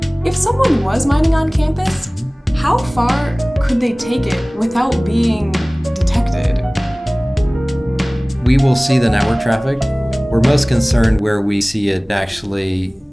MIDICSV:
0, 0, Header, 1, 4, 480
1, 0, Start_track
1, 0, Key_signature, -5, "major"
1, 0, Tempo, 612245
1, 18, Time_signature, 4, 2, 24, 8
1, 8774, End_track
2, 0, Start_track
2, 0, Title_t, "Grand piano"
2, 0, Program_c, 0, 0
2, 0, Note_on_c, 0, 64, 77
2, 171, Note_on_c, 0, 66, 80
2, 183, Note_off_c, 0, 64, 0
2, 335, Note_on_c, 0, 67, 72
2, 340, Note_off_c, 0, 66, 0
2, 735, Note_on_c, 0, 55, 54
2, 741, Note_on_c, 0, 58, 51
2, 746, Note_on_c, 0, 64, 62
2, 1025, Note_off_c, 0, 67, 0
2, 1425, Note_off_c, 0, 55, 0
2, 1428, Note_off_c, 0, 58, 0
2, 1430, Note_off_c, 0, 64, 0
2, 1934, Note_on_c, 0, 46, 59
2, 1938, Note_on_c, 0, 61, 50
2, 1943, Note_on_c, 0, 63, 62
2, 2655, Note_on_c, 0, 75, 95
2, 2795, Note_on_c, 0, 73, 93
2, 2801, Note_off_c, 0, 75, 0
2, 2889, Note_on_c, 0, 71, 86
2, 2899, Note_off_c, 0, 73, 0
2, 3125, Note_off_c, 0, 61, 0
2, 3131, Note_on_c, 0, 70, 99
2, 3132, Note_off_c, 0, 63, 0
2, 3137, Note_on_c, 0, 58, 50
2, 3137, Note_on_c, 0, 61, 44
2, 3141, Note_off_c, 0, 71, 0
2, 3143, Note_on_c, 0, 63, 51
2, 3353, Note_off_c, 0, 61, 0
2, 3354, Note_off_c, 0, 58, 0
2, 3357, Note_off_c, 0, 63, 0
2, 3615, Note_on_c, 0, 71, 82
2, 3629, Note_off_c, 0, 70, 0
2, 3824, Note_off_c, 0, 46, 0
2, 3848, Note_on_c, 0, 54, 56
2, 3849, Note_on_c, 0, 70, 73
2, 3855, Note_on_c, 0, 61, 49
2, 3859, Note_on_c, 0, 65, 60
2, 3864, Note_off_c, 0, 71, 0
2, 4076, Note_off_c, 0, 70, 0
2, 4542, Note_off_c, 0, 54, 0
2, 4545, Note_off_c, 0, 61, 0
2, 4547, Note_off_c, 0, 65, 0
2, 4584, Note_on_c, 0, 73, 85
2, 4814, Note_on_c, 0, 54, 50
2, 4820, Note_on_c, 0, 58, 52
2, 4824, Note_on_c, 0, 77, 95
2, 4827, Note_on_c, 0, 60, 63
2, 4828, Note_off_c, 0, 73, 0
2, 4962, Note_on_c, 0, 75, 88
2, 4966, Note_off_c, 0, 77, 0
2, 5200, Note_on_c, 0, 78, 91
2, 5208, Note_off_c, 0, 75, 0
2, 5240, Note_off_c, 0, 78, 0
2, 5302, Note_on_c, 0, 77, 89
2, 5537, Note_on_c, 0, 75, 87
2, 5547, Note_off_c, 0, 77, 0
2, 5745, Note_off_c, 0, 54, 0
2, 5747, Note_off_c, 0, 58, 0
2, 5751, Note_off_c, 0, 60, 0
2, 5771, Note_on_c, 0, 51, 52
2, 5778, Note_on_c, 0, 53, 51
2, 5778, Note_on_c, 0, 68, 83
2, 5781, Note_on_c, 0, 60, 58
2, 5785, Note_off_c, 0, 75, 0
2, 5917, Note_on_c, 0, 70, 96
2, 5923, Note_off_c, 0, 68, 0
2, 6366, Note_off_c, 0, 70, 0
2, 6463, Note_off_c, 0, 51, 0
2, 6467, Note_off_c, 0, 53, 0
2, 6468, Note_off_c, 0, 60, 0
2, 6735, Note_on_c, 0, 77, 95
2, 6973, Note_on_c, 0, 73, 97
2, 6984, Note_off_c, 0, 77, 0
2, 7110, Note_on_c, 0, 78, 93
2, 7121, Note_off_c, 0, 73, 0
2, 7209, Note_on_c, 0, 77, 96
2, 7217, Note_off_c, 0, 78, 0
2, 7349, Note_on_c, 0, 75, 99
2, 7359, Note_off_c, 0, 77, 0
2, 7447, Note_on_c, 0, 73, 90
2, 7456, Note_off_c, 0, 75, 0
2, 7688, Note_on_c, 0, 76, 102
2, 7689, Note_on_c, 0, 52, 56
2, 7693, Note_on_c, 0, 56, 49
2, 7699, Note_on_c, 0, 58, 57
2, 7700, Note_off_c, 0, 73, 0
2, 7916, Note_off_c, 0, 76, 0
2, 7929, Note_on_c, 0, 75, 86
2, 8175, Note_on_c, 0, 73, 79
2, 8181, Note_off_c, 0, 75, 0
2, 8412, Note_on_c, 0, 72, 82
2, 8424, Note_off_c, 0, 73, 0
2, 8554, Note_on_c, 0, 70, 76
2, 8560, Note_off_c, 0, 72, 0
2, 8774, Note_off_c, 0, 52, 0
2, 8774, Note_off_c, 0, 56, 0
2, 8774, Note_off_c, 0, 58, 0
2, 8774, Note_off_c, 0, 70, 0
2, 8774, End_track
3, 0, Start_track
3, 0, Title_t, "Fretless electric bass"
3, 0, Program_c, 1, 35
3, 12, Note_on_c, 1, 30, 99
3, 339, Note_off_c, 1, 30, 0
3, 394, Note_on_c, 1, 30, 90
3, 804, Note_off_c, 1, 30, 0
3, 873, Note_on_c, 1, 31, 73
3, 1164, Note_off_c, 1, 31, 0
3, 1214, Note_on_c, 1, 30, 98
3, 1540, Note_off_c, 1, 30, 0
3, 1938, Note_on_c, 1, 35, 101
3, 2262, Note_off_c, 1, 35, 0
3, 2313, Note_on_c, 1, 34, 80
3, 2723, Note_off_c, 1, 34, 0
3, 2791, Note_on_c, 1, 30, 83
3, 2879, Note_off_c, 1, 30, 0
3, 3275, Note_on_c, 1, 35, 83
3, 3481, Note_off_c, 1, 35, 0
3, 3855, Note_on_c, 1, 39, 104
3, 4180, Note_off_c, 1, 39, 0
3, 4237, Note_on_c, 1, 39, 89
3, 4646, Note_off_c, 1, 39, 0
3, 4713, Note_on_c, 1, 41, 70
3, 4800, Note_off_c, 1, 41, 0
3, 4824, Note_on_c, 1, 32, 85
3, 5056, Note_off_c, 1, 32, 0
3, 5056, Note_on_c, 1, 34, 80
3, 5261, Note_off_c, 1, 34, 0
3, 5296, Note_on_c, 1, 32, 89
3, 5416, Note_off_c, 1, 32, 0
3, 5534, Note_on_c, 1, 34, 89
3, 5656, Note_off_c, 1, 34, 0
3, 5677, Note_on_c, 1, 36, 80
3, 5762, Note_off_c, 1, 36, 0
3, 5779, Note_on_c, 1, 37, 96
3, 6102, Note_off_c, 1, 37, 0
3, 6158, Note_on_c, 1, 36, 84
3, 6567, Note_off_c, 1, 36, 0
3, 6634, Note_on_c, 1, 32, 83
3, 6720, Note_off_c, 1, 32, 0
3, 7120, Note_on_c, 1, 37, 87
3, 7323, Note_off_c, 1, 37, 0
3, 7696, Note_on_c, 1, 36, 118
3, 8020, Note_off_c, 1, 36, 0
3, 8076, Note_on_c, 1, 36, 79
3, 8486, Note_off_c, 1, 36, 0
3, 8554, Note_on_c, 1, 37, 83
3, 8774, Note_off_c, 1, 37, 0
3, 8774, End_track
4, 0, Start_track
4, 0, Title_t, "Drums"
4, 19, Note_on_c, 9, 42, 80
4, 97, Note_off_c, 9, 42, 0
4, 264, Note_on_c, 9, 42, 47
4, 264, Note_on_c, 9, 82, 46
4, 342, Note_off_c, 9, 42, 0
4, 342, Note_off_c, 9, 82, 0
4, 504, Note_on_c, 9, 42, 87
4, 511, Note_on_c, 9, 38, 108
4, 582, Note_off_c, 9, 42, 0
4, 589, Note_off_c, 9, 38, 0
4, 743, Note_on_c, 9, 82, 57
4, 821, Note_off_c, 9, 82, 0
4, 874, Note_on_c, 9, 36, 91
4, 952, Note_off_c, 9, 36, 0
4, 973, Note_on_c, 9, 42, 85
4, 983, Note_on_c, 9, 36, 89
4, 1051, Note_off_c, 9, 42, 0
4, 1062, Note_off_c, 9, 36, 0
4, 1205, Note_on_c, 9, 82, 54
4, 1215, Note_on_c, 9, 36, 81
4, 1284, Note_off_c, 9, 82, 0
4, 1293, Note_off_c, 9, 36, 0
4, 1455, Note_on_c, 9, 42, 72
4, 1469, Note_on_c, 9, 38, 94
4, 1533, Note_off_c, 9, 42, 0
4, 1548, Note_off_c, 9, 38, 0
4, 1700, Note_on_c, 9, 82, 50
4, 1778, Note_off_c, 9, 82, 0
4, 1937, Note_on_c, 9, 36, 97
4, 1938, Note_on_c, 9, 42, 75
4, 2016, Note_off_c, 9, 36, 0
4, 2017, Note_off_c, 9, 42, 0
4, 2183, Note_on_c, 9, 42, 48
4, 2183, Note_on_c, 9, 82, 49
4, 2261, Note_off_c, 9, 42, 0
4, 2261, Note_off_c, 9, 82, 0
4, 2421, Note_on_c, 9, 42, 83
4, 2428, Note_on_c, 9, 38, 103
4, 2500, Note_off_c, 9, 42, 0
4, 2507, Note_off_c, 9, 38, 0
4, 2660, Note_on_c, 9, 82, 56
4, 2738, Note_off_c, 9, 82, 0
4, 2793, Note_on_c, 9, 36, 88
4, 2871, Note_off_c, 9, 36, 0
4, 2893, Note_on_c, 9, 42, 89
4, 2971, Note_off_c, 9, 42, 0
4, 3124, Note_on_c, 9, 82, 52
4, 3203, Note_off_c, 9, 82, 0
4, 3373, Note_on_c, 9, 42, 72
4, 3388, Note_on_c, 9, 38, 98
4, 3452, Note_off_c, 9, 42, 0
4, 3466, Note_off_c, 9, 38, 0
4, 3619, Note_on_c, 9, 82, 52
4, 3697, Note_off_c, 9, 82, 0
4, 3857, Note_on_c, 9, 42, 83
4, 3936, Note_off_c, 9, 42, 0
4, 4103, Note_on_c, 9, 42, 46
4, 4103, Note_on_c, 9, 82, 46
4, 4182, Note_off_c, 9, 42, 0
4, 4182, Note_off_c, 9, 82, 0
4, 4342, Note_on_c, 9, 42, 82
4, 4349, Note_on_c, 9, 38, 108
4, 4420, Note_off_c, 9, 42, 0
4, 4427, Note_off_c, 9, 38, 0
4, 4581, Note_on_c, 9, 82, 54
4, 4660, Note_off_c, 9, 82, 0
4, 4714, Note_on_c, 9, 36, 87
4, 4793, Note_off_c, 9, 36, 0
4, 4814, Note_on_c, 9, 42, 89
4, 4825, Note_on_c, 9, 36, 88
4, 4893, Note_off_c, 9, 42, 0
4, 4903, Note_off_c, 9, 36, 0
4, 5044, Note_on_c, 9, 82, 54
4, 5056, Note_on_c, 9, 36, 82
4, 5123, Note_off_c, 9, 82, 0
4, 5134, Note_off_c, 9, 36, 0
4, 5295, Note_on_c, 9, 42, 67
4, 5309, Note_on_c, 9, 38, 103
4, 5373, Note_off_c, 9, 42, 0
4, 5388, Note_off_c, 9, 38, 0
4, 5541, Note_on_c, 9, 42, 53
4, 5541, Note_on_c, 9, 82, 49
4, 5619, Note_off_c, 9, 42, 0
4, 5619, Note_off_c, 9, 82, 0
4, 5779, Note_on_c, 9, 36, 104
4, 5779, Note_on_c, 9, 42, 87
4, 5858, Note_off_c, 9, 36, 0
4, 5858, Note_off_c, 9, 42, 0
4, 6025, Note_on_c, 9, 42, 45
4, 6025, Note_on_c, 9, 82, 49
4, 6103, Note_off_c, 9, 42, 0
4, 6103, Note_off_c, 9, 82, 0
4, 6264, Note_on_c, 9, 42, 85
4, 6271, Note_on_c, 9, 38, 106
4, 6342, Note_off_c, 9, 42, 0
4, 6349, Note_off_c, 9, 38, 0
4, 6504, Note_on_c, 9, 82, 54
4, 6582, Note_off_c, 9, 82, 0
4, 6634, Note_on_c, 9, 36, 83
4, 6713, Note_off_c, 9, 36, 0
4, 6734, Note_on_c, 9, 42, 95
4, 6813, Note_off_c, 9, 42, 0
4, 6967, Note_on_c, 9, 82, 53
4, 7045, Note_off_c, 9, 82, 0
4, 7216, Note_on_c, 9, 42, 77
4, 7231, Note_on_c, 9, 38, 101
4, 7295, Note_off_c, 9, 42, 0
4, 7309, Note_off_c, 9, 38, 0
4, 7461, Note_on_c, 9, 82, 51
4, 7539, Note_off_c, 9, 82, 0
4, 7699, Note_on_c, 9, 42, 84
4, 7777, Note_off_c, 9, 42, 0
4, 7941, Note_on_c, 9, 42, 48
4, 7941, Note_on_c, 9, 82, 49
4, 8020, Note_off_c, 9, 42, 0
4, 8020, Note_off_c, 9, 82, 0
4, 8183, Note_on_c, 9, 42, 80
4, 8190, Note_on_c, 9, 38, 110
4, 8261, Note_off_c, 9, 42, 0
4, 8268, Note_off_c, 9, 38, 0
4, 8421, Note_on_c, 9, 82, 56
4, 8499, Note_off_c, 9, 82, 0
4, 8554, Note_on_c, 9, 36, 95
4, 8632, Note_off_c, 9, 36, 0
4, 8654, Note_on_c, 9, 42, 86
4, 8664, Note_on_c, 9, 36, 96
4, 8732, Note_off_c, 9, 42, 0
4, 8743, Note_off_c, 9, 36, 0
4, 8774, End_track
0, 0, End_of_file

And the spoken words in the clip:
if someone was mining on campus, mm-hmm. how far could they take it without being detected? We will see the network traffic. We're most concerned where we see it actually